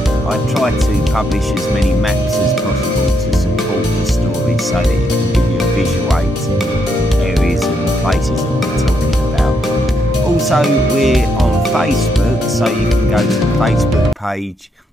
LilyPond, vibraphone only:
\new Staff \with { instrumentName = "Vibraphone" } { \time 4/4 \key f \mixolydian \tempo 4 = 119 r2. c''4 | ees''8. d''8. c''4. a'4 | d''4 c''8 bes'4. bes'4 | d''8. c''8. bes'2 r8 |
r2. c''4 | ees''8. d''16 ees''4 g''8. f''16 c''4 | d''8 f'4 f'4. r8 ees''8 | }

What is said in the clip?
I try to publish as many maps as possible to support the story so that it can give you a visual aid to the areas and places that we're talking about. Also, we're on Facebook, so you can go to the Facebook page